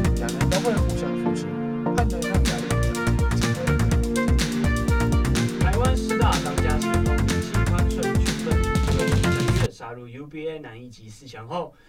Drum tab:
HH |x--x--x--x--x--x--x--x--------------------------|x--x--x--x--x--x--x--x--x--x--x--x--x--x--x--x--|x--x--x--x--x--x--x--x--x--x--x--x--x--x--x--x--|x--x--x--x--x--x--x--x--x--x--x--x--x--x--x--x--|
CP |------------x-----------------------------------|------------x-----------------------x-----------|------------x-----------------------x-----------|------------x-----------------------x-----------|
SD |------------o-----------------------------------|------------o-----------------------o-----------|------------o-----------------------o-----------|------------o-----------------------o-----------|
BD |o-----------------o-----------------------------|o--------o--------------------o-----------------|o--------o--------o-----o-----o-----------o-----|o--------o--------------------o-----------------|

HH |x--x--x--x--x--x--x--x--x--x--x--x--x--x--o--x--|
CP |------------x-----------------------------------|
SD |------------o-----------o-o-o-o-o-o-o-o-o-o-o---|
BD |o--------o--------o-----o-----------------------|